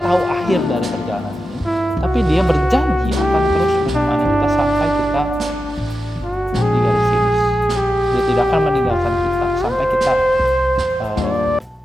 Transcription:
Already playing: upright bass G1, muted trumpet F4
0.41 grand piano F3 A3
0.48 grand piano B3 D4
0.83 brush sweep, snare, hi-hat pedal
1.60 upright bass G2
1.65 muted trumpet E4
1.97 upright bass C2, brush sweep
2.04 muted trumpet F#4
3.05 grand piano G3 A3
3.11 grand piano D4, brush sweep, snare, hi-hat pedal
3.16 grand piano E4, muted trumpet G4
3.49 upright bass E2
3.86 upright bass B1, snare
3.94 muted trumpet D4
4.24 upright bass G1, grand piano C4 E4, brush sweep
5.40 brush sweep, snare, hi-hat pedal
5.77 upright bass A1
6.16 upright bass G1
6.23 muted trumpet F#4
6.52 upright bass A#1, grand piano G#3 C4 D4, brush sweep, snare
6.57 grand piano G5
6.62 muted trumpet G#4
7.69 brush sweep, snare, hi-hat pedal
7.76 muted trumpet G4
8.85 upright bass F1, brush sweep
8.90 muted trumpet F4
9.69 muted trumpet C5
10.01 brush sweep, snare, hi-hat pedal
10.39 upright bass C2
10.78 upright bass E2, snare
11.16 upright bass D#2, grand piano G3 A#3 D4 F4, brush sweep, snare
11.23 muted trumpet D5

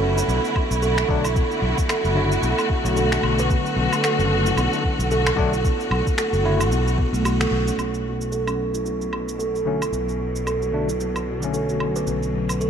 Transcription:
Already playing: fretless electric bass F#1, string section D3 A3 C#4 E4 F#4, kalimba C#4
0.18 kalimba E4, cabasa
0.28 fretless electric bass B1, kalimba B3, cabasa
0.45 cabasa
0.56 kalimba F#3, kick, low woodblock
0.71 fretless electric bass B1, cabasa
0.82 kalimba A4, cabasa
0.98 kalimba A4, finger snap, cabasa
1.08 fretless electric bass B1, tine electric piano D3 F#3 A3 D4, kick
1.25 kalimba E4, cabasa, low woodblock
1.36 kalimba B3, kick, cabasa
1.51 cabasa
1.62 fretless electric bass B1, kalimba F#3
1.78 kick, cabasa
1.89 kalimba A4, finger snap, cabasa, low woodblock
2.05 fretless electric bass F#1, kalimba F#4, cabasa
2.15 tine electric piano D3 F#3 A3 E4
2.32 kalimba E4, cabasa
2.43 fretless electric bass B1, kalimba B3, cabasa
2.58 cabasa, low woodblock
2.70 kalimba F#4, kick
2.83 fretless electric bass B1, tine electric piano D3 F#3 A3, cabasa
2.97 kalimba A4, cabasa
3.12 kalimba F#4, finger snap, cabasa
3.23 fretless electric bass B1, low woodblock
3.39 kalimba B4, cabasa
3.50 kalimba B3, kick, cabasa
3.66 cabasa
3.77 fretless electric bass B1, kalimba F#3
3.93 cabasa, low woodblock
4.04 kalimba A4, finger snap, cabasa
4.19 fretless electric bass F#1, kalimba C#4, cabasa
4.46 kalimba E4, cabasa
4.57 fretless electric bass B1, kalimba B3, cabasa, low woodblock
4.73 cabasa
4.84 kalimba F#3, kick
4.99 fretless electric bass B1, cabasa
5.11 kalimba A4, cabasa
5.27 kalimba A4, finger snap, cabasa, low woodblock
5.36 fretless electric bass B1, tine electric piano D3 F#3 A3 D4, kick
5.53 kalimba E4, cabasa
5.65 kalimba B3, kick, cabasa
5.80 cabasa
5.91 fretless electric bass B1, kalimba F#3, low woodblock
6.07 kick, cabasa
6.18 kalimba A4, finger snap, cabasa
6.33 fretless electric bass F#1, kalimba F#4, cabasa
6.44 tine electric piano D3 F#3 A3 E4
6.60 kalimba E4, cabasa, low woodblock
6.71 fretless electric bass B1, kalimba B3, cabasa
6.88 cabasa
6.98 kalimba B3, kick
7.13 fretless electric bass B1, kalimba A3, cabasa
7.25 kalimba F#4, cabasa, low woodblock
7.40 kalimba A4, finger snap, cabasa
7.51 fretless electric bass B1
7.67 kalimba C#4, cabasa
7.78 fretless electric bass B1, string section B2, kalimba B3, cabasa, low woodblock
7.94 cabasa
8.05 kalimba F#3
8.21 string section F#3, cabasa
8.32 kalimba A4, cabasa
8.47 kalimba C#4, cabasa, low woodblock
8.74 kalimba E4, cabasa
8.85 kalimba B3, cabasa
9.01 cabasa
9.12 kalimba F#3, low woodblock
9.28 cabasa
9.39 kalimba A4, cabasa
9.55 kalimba A4, cabasa
9.65 tine electric piano D3 F#3 A3 C#4
9.82 kalimba E4, cabasa, low woodblock
9.93 fretless electric bass B1, kalimba B3, cabasa
10.09 cabasa
10.20 kalimba F#3
10.36 cabasa
10.47 kalimba A4, cabasa, low woodblock
10.62 kalimba F#4, cabasa
10.72 tine electric piano D3 F#3 A3 D4
10.89 kalimba E4, cabasa
11.00 kalimba B3, cabasa
11.16 cabasa, low woodblock
11.27 kalimba F#4
11.40 tine electric piano D3 F#3 A3, cabasa
11.45 tine electric piano C#4
11.54 kalimba A4, cabasa
11.69 kalimba F#4, cabasa
11.80 low woodblock
11.96 kalimba B4, cabasa
12.07 fretless electric bass B1, kalimba B3, cabasa
12.23 cabasa
12.34 kalimba F#3
12.49 cabasa, low woodblock
12.61 kalimba A4, cabasa

